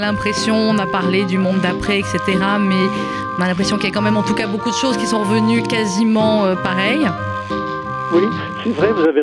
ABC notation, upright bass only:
X:1
M:4/4
L:1/8
Q:1/4=185
K:Cm
V:1 name="Upright bass" clef=bass
G,,,4 D,,2 B,,,2 | C,,3 G,, G,,2 E,,2 | C,,3 G,, G,,2 E,,2 | B,,,3 F,, F,,2 D,,2 |
B,,,3 F,, F,,2 G,,2 | C,,3 G,, G,,2 E,,2 | C,,3 G,, G,,2 E,,2 |]